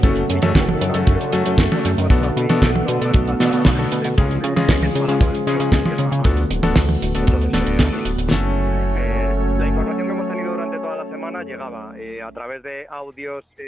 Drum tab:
HH |xxxxx-xxxxxxx-xx|xxxxx-xxxxxxx-xx|xxxxx-xxxxxxx-xx|xxxxx-xxxxxxx-xx|
SD |----o-------o---|----o-----o-o---|----o-------o---|----o-----o-o---|
T1 |---o-o-------o--|---o-o----o-----|---o-o-------o--|---o-o----o-----|
BD |o---o---o---o---|o---o---o---o---|o---o---o---o---|o---o---o---o---|

HH |----------------|----------------|
SD |o---------------|----------------|
T1 |----------------|----------------|
BD |----------------|----------------|